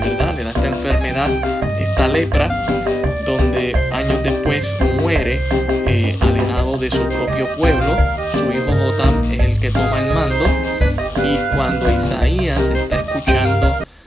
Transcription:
Already playing: clarinet G5
0.02 upright piano B3 D4 G4, bombo rim, short guiro
0.20 upright bass D2, bombo rim, cowbell, high conga, low conga, long guiro
0.55 upright bass D2, upright piano B3 D4 F4, bombo low, bombo rim, cowbell, high conga, low conga, short guiro
0.73 bombo rim, short guiro
0.90 upright bass C2, clarinet D#5, bombo low, bombo rim, cowbell, high conga, long guiro
1.01 clarinet G#5
1.08 clarinet G5, high conga
1.26 upright piano C4 D#4 G4, bombo rim, cowbell, high conga, short guiro
1.43 upright piano C4 D#4 G4, clarinet F5, bombo rim, short guiro
1.61 upright bass G2, clarinet D#5, bombo rim, cowbell, high conga, low conga, long guiro
1.80 clarinet D#5, high conga
1.97 upright bass G2, upright piano C4 D#4 G4, bombo low, bombo rim, cowbell, high conga, short guiro
2.14 bombo rim, short guiro
2.32 upright bass G1, clarinet D5, bombo low, bombo rim, cowbell, high conga, low conga, long guiro
2.50 clarinet F5, high conga
2.67 upright piano B3 D4 G4, bombo rim, cowbell, high conga, short guiro
2.84 upright piano B3 D4 G4, clarinet D#5, bombo rim, short guiro
3.03 upright bass D2, clarinet D5, bombo rim, cowbell, high conga, low conga, long guiro
3.23 clarinet D5
3.38 upright bass D2, upright piano B3 D4 G4, bombo low, bombo rim, cowbell, high conga, short guiro
3.57 bombo rim, short guiro
3.74 upright bass C2, clarinet C5, bombo low, bombo rim, cowbell, high conga, long guiro
3.91 clarinet D#5
4.08 upright piano C4 D#4 G4, bombo rim, cowbell, high conga, short guiro
4.26 upright piano C4 D#4 G4, clarinet D5, bombo rim, short guiro
4.45 upright bass G2, clarinet C5, bombo rim, cowbell, high conga, low conga, long guiro
4.62 clarinet D5, high conga
4.79 upright bass G2, upright piano C4 D#4 G4, clarinet C5, bombo low, bombo rim, cowbell, high conga, low timbale, short guiro
4.99 clarinet C5, bombo rim, short guiro
5.16 upright bass C2, bombo low, bombo rim, cowbell, high conga, low conga, long guiro
5.51 upright piano C4 D#4 G4, bombo rim, cowbell, high conga, short guiro
5.68 upright piano C4 D#4 G4, bombo rim, short guiro
5.86 upright bass G2, bombo rim, cowbell, high conga, low conga, long guiro
6.04 high timbale
6.22 upright bass G2, upright piano C4 D#4 G4, bombo low, bombo rim, cowbell, high conga, low timbale, short guiro
6.39 bombo rim, low timbale, short guiro
6.57 upright bass C2, bombo low, cowbell, high conga, long guiro
6.74 bombo rim
6.92 upright piano C4 D#4 G4, accordion D#4, clarinet A#4, bombo rim, cowbell, high conga, short guiro
7.10 accordion D#4, clarinet C5, short guiro
7.27 upright bass D#2, accordion G4, clarinet D#5, cowbell, high conga, low conga, long guiro
7.45 accordion G4, clarinet D#5
7.63 upright bass A#1, upright piano C4 D#4 F4, accordion C5, clarinet G5, bombo low, bombo rim, cowbell, high conga, short guiro
7.80 accordion A#4, clarinet F5, short guiro
7.98 upright bass D#2, bombo low, cowbell, high conga, low conga, long guiro
8.17 accordion G4, clarinet D#5
8.34 upright piano A#3 D#4 G4, accordion G4, clarinet D5, bombo rim, cowbell, high conga, short guiro
8.52 accordion D#4, clarinet C5, short guiro
8.68 upright bass G2, accordion D#4, clarinet A#4, cowbell, high conga, low conga, long guiro
9.04 upright bass A#1, upright piano A#3 D#4 A#4, bombo low, bombo rim, cowbell, high conga, low conga, short guiro
9.22 short guiro
9.39 upright bass G#1, bombo low, cowbell, high conga, long guiro
9.75 upright piano C4 D#4 G#4, accordion G#4, clarinet F5, bombo rim, cowbell, high conga, short guiro
9.93 accordion G#4, clarinet D#5, short guiro
10.10 upright bass C2, cowbell, high conga, low conga, long guiro
10.29 accordion D#4, clarinet C5
10.45 upright bass D#2, upright piano C4 D#4 G#4, bombo low, bombo rim, cowbell, high conga, short guiro
10.63 accordion D#4, clarinet C5, short guiro
10.81 upright bass G1, accordion D4, clarinet B4, bombo low, cowbell, high conga, low conga, long guiro
10.98 accordion G4, clarinet D#5, bombo rim
11.16 upright piano B3 D4 G4, accordion B4, clarinet F5, bombo rim, cowbell, high conga, short guiro
11.34 short guiro
11.51 upright bass B1, cowbell, high conga, low conga, long guiro
11.69 high conga
11.85 upright bass G1, upright piano B3 D4 F4, bombo low, bombo rim, cowbell, high conga, short guiro
12.03 upright bass B1, low conga, short guiro
12.21 upright bass C2, bombo low, cowbell, high conga, long guiro
12.39 bombo rim
12.56 upright piano C4 D#4 G4, accordion D#4, clarinet A#4, bombo rim, cowbell, high conga, short guiro
12.75 accordion D#4, clarinet C5, short guiro
12.91 upright bass D#2, accordion G4, clarinet D#5, cowbell, high conga, low conga, long guiro
13.08 accordion G4, clarinet D#5
13.26 upright bass G2, upright piano C4 D#4 G4, accordion C5, clarinet G5, bombo low, bombo rim, cowbell, high conga, short guiro
13.45 accordion A#4, clarinet F5, short guiro
13.63 upright bass D#2, bombo low, cowbell, high conga, long guiro
13.80 accordion G4, clarinet D#5, high conga

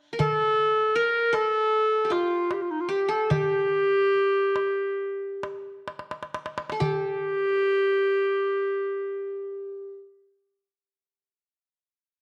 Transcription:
0.13 qanun A#4
0.19 qanun A4, clarinet A4, darbuka dum
0.95 qanun A#4, clarinet A#4
1.33 qanun A4, clarinet A4, darbuka tek
2.05 qanun G4
2.10 qanun F4, clarinet F4, darbuka tek
2.51 clarinet G4, darbuka tek
2.62 clarinet F4
2.71 clarinet D#4
2.81 clarinet F4
2.89 qanun G4, clarinet G4
3.08 qanun A4, clarinet A4
3.30 qanun G4, clarinet G4, darbuka dum
4.15 darbuka ka
4.56 darbuka tek
5.43 darbuka tek
5.88 darbuka tek
5.99 darbuka ka
6.11 darbuka tek
6.23 darbuka ka
6.34 darbuka tek
6.46 darbuka ka
6.58 darbuka tek
6.70 qanun A4, darbuka ka
6.80 qanun G4, clarinet G4, darbuka dum

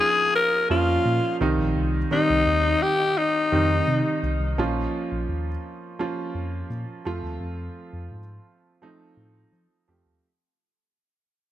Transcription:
Already playing: grand piano F3 A#3 C#4 D4 D#4 F4
0.00 alto saxophone G#4
0.35 alto saxophone A#4
0.70 tine electric piano F2, grand piano F3 A#3 C#4 F4, alto saxophone F4
1.06 tine electric piano A#2
1.41 tine electric piano C2, grand piano D#3 G3 C4 D#4
1.59 tine electric piano A#1
1.76 tine electric piano C2
2.11 grand piano D#3 G3 C4 D#4, alto saxophone D#4
2.29 tine electric piano C2
2.47 tine electric piano D#2
2.82 alto saxophone G4
3.18 alto saxophone D#4
3.52 tine electric piano F2, grand piano D#3 G3 C4 D#4
3.88 tine electric piano C3
4.23 tine electric piano C2
4.41 tine electric piano C2
4.58 tine electric piano A#1, grand piano F3 A#3 C#4 F4
5.11 tine electric piano A#1
5.29 tine electric piano D#2
5.99 grand piano F3 A#3 C#4 F4
6.35 tine electric piano F2
6.70 tine electric piano A#2
7.05 tine electric piano F2, grand piano F3 A3 C4 F4
7.23 tine electric piano D#2
7.41 tine electric piano F2
7.94 tine electric piano F2
8.11 tine electric piano G#2
8.82 grand piano F3 A3 C4 D#4
9.17 tine electric piano A2
9.53 tine electric piano F3
9.88 tine electric piano F2, grand piano F3 A3 C4 G4
10.06 tine electric piano D#2

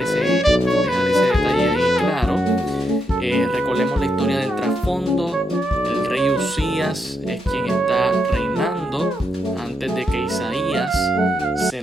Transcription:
0.00 cornet B4, flugelhorn B4, snare
0.04 tuba G#1
0.22 cornet C#5, flugelhorn C#5, snare
0.27 euphonium F3 C#4
0.44 cornet D5, flugelhorn D5, kick
0.48 tuba B1
0.60 snare
0.66 cornet C#5, flugelhorn C#5, snare
0.72 euphonium F#3 D4
0.87 flugelhorn B4, cornet B4
0.91 tuba F#2, snare
1.13 euphonium F#3 D4, snare
1.30 flugelhorn G#4, cornet G#4
1.34 tuba D2, kick
1.48 snare
1.54 euphonium F#3, cornet A4, flugelhorn A4
1.58 euphonium D4, snare
1.76 tuba F2, cornet B4, flugelhorn B4
1.80 snare
1.97 euphonium F#3, flugelhorn G#4, cornet G#4
2.01 euphonium D4
2.21 tuba F#2, flugelhorn F#4, cornet F#4, kick
2.36 snare
2.45 euphonium A3 C#4, snare
2.57 snare
2.66 tuba C#2, snare
2.79 snare
2.88 euphonium A3 C#4, snare
3.00 snare
3.08 tuba F#2, flugelhorn A4, kick
3.31 euphonium A3 C#4, flugelhorn B4, snare
3.53 tuba C#2, snare
3.74 euphonium A3 C#4, snare
3.86 snare
3.96 tuba F#2, flugelhorn A4, kick
4.19 euphonium A3 C#4, flugelhorn G#4, snare
4.40 tuba G#2, flugelhorn F#4, snare
4.62 euphonium A3 C#4, snare
4.66 flugelhorn F4
4.74 snare
4.83 tuba C#2, kick
5.05 euphonium F3 C#4, snare
5.26 tuba G#1, snare
5.32 flugelhorn C#5
5.49 euphonium F3 C#4, snare
5.53 flugelhorn D5
5.61 snare
5.71 tuba B1, kick
5.84 snare
5.93 euphonium F#3 D4, snare
6.16 tuba C#2, flugelhorn C#5, snare
6.27 snare
6.36 euphonium F#3 D4, flugelhorn B4, snare
6.49 snare
6.59 tuba F#1, flugelhorn A4, kick
6.80 euphonium F#3 A3, snare
6.84 flugelhorn G#4
7.03 tuba C#2, snare
7.24 euphonium F#3 A3, snare
7.38 snare
7.46 tuba F#1, flugelhorn B4, kick
7.67 euphonium F#3 A3, flugelhorn C#5, snare
7.90 tuba C2, snare
8.11 euphonium F#3 A3, snare
8.24 snare
8.32 tuba C#2, flugelhorn B4, kick
8.54 euphonium F3 G#3, flugelhorn A4, snare
8.76 tuba C#2, flugelhorn G#4, snare
8.98 euphonium F3 G#3, flugelhorn C#5, snare
9.10 snare
9.20 tuba F#2, kick
9.33 snare
9.43 euphonium F#3 A3, snare
9.56 snare
9.64 tuba C#2, snare
9.86 euphonium F#3 A3, flugelhorn G#4, snare
10.00 snare
10.07 tuba F#2, flugelhorn A4, kick
10.29 euphonium F#3 A3, flugelhorn B4, snare
10.52 tuba C#2, flugelhorn C#5, snare
10.71 euphonium F#3 A3, flugelhorn F5, snare
10.81 flugelhorn F#5
10.86 flugelhorn F5, snare
10.94 tuba F#2, kick
11.16 euphonium F#3 A3, flugelhorn F#5
11.38 tuba D2, flugelhorn F#5, snare
11.45 flugelhorn F5
11.55 flugelhorn F#5, snare
11.60 euphonium F#3 A3

